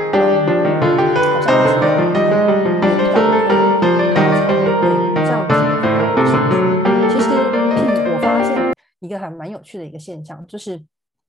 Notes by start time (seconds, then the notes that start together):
Already playing: D#3
0.13 G3 D4 G4
0.47 F3 D4
0.65 D#3
0.82 D3 F4
0.98 G4
1.16 B4
1.48 C3 D#4 C5
1.65 D3
1.82 D#3 D5
1.98 F3
2.15 G3 D#5
2.31 G#3
2.48 G3
2.65 F3
2.82 G3 D4 D5
2.99 C5
3.15 A3 A#4
3.32 A4
3.50 G3 A#4
3.82 F3 C5
3.99 D5
4.16 D#3 G3 D#5
4.32 D5
4.49 G3 C5
4.66 A#4
4.82 F3
5.16 D#3
5.50 D3 A3 D5
5.83 A2 C5
6.00 A#4
6.17 C3 A4
6.34 D3
6.51 F#3
6.85 G3 A#3 G4
7.02 A4
7.19 A3 A#4
7.36 C5
7.53 A#3 D5
7.71 D#5
7.88 D5
8.05 C5
8.23 A#3 D4 F5
8.40 G4
8.56 C4 F4